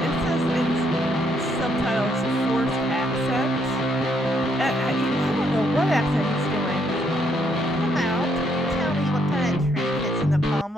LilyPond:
\new Staff \with { instrumentName = "Overdriven electric guitar" } { \time 4/4 \key g \mixolydian \tempo 4 = 136 <e g b e'>8 <g b e'>8 <e g b e'>8 <g b e'>8 <e g b e'>8 <e g b e'>8 <e g b e'>8 <g b e'>8 | <c g c' e'>8 <g c' e'>8 <c g c' e'>8 <g c' e'>8 <c g c' e'>8 <c g c' e'>8 <c g c' e'>8 <g c' e'>8 | <c g c' e'>8 <g c' e'>8 <c g c' e'>8 <g c' e'>8 <c g c' e'>8 <c g c' e'>8 <c g c' e'>8 <g, d g b d'>8 | <g, d g b d'>8 <g b d'>8 <g, d g b d'>8 <g b d'>8 <d g b d'>8 <g, d g b d'>8 <d g b d'>8 <e g b e'>8 |
<e g b e'>8 <g b e'>8 <e g b e'>8 <g b e'>8 <f a c' f'>8 <f a c' f'>8 <f a c' f'>8 <a c' f'>8 | <g, d g>4 <f, c f>8 <g, d>8 <c g c'>8 <bes, f bes>8 <g, d>8 <d a d'>8 | }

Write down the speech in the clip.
It says in subtitles, forced accent. I, I don't know what accent he's doing. He's like, hello, can you tell me what kind of tree fits in the palm